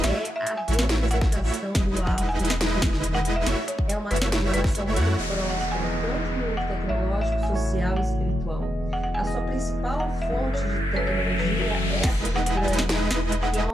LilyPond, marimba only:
\new Staff \with { instrumentName = "Marimba" } { \time 4/4 \key e \major \tempo 4 = 140 e''16 r8 e''16 e''16 gis''16 r4 fis''8. r8. | r8. fis''16 fis''16 gis''4 r4 fis''8 e''16 | r8 cis''16 r8. b'16 cis''16 r8 b'4 r8 | r8. fis''16 fis''16 gis''4 r4 fis''8. |
e''16 r8 e''16 e''16 gis''16 r4 fis''8. r8. | r8. fis''16 fis''16 gis''4 r4 fis''8 e''16 | r8 cis''16 r8. b'16 cis''16 r8 b'4 r8 | r8. fis''16 fis''16 gis''4 r4 fis''8. | }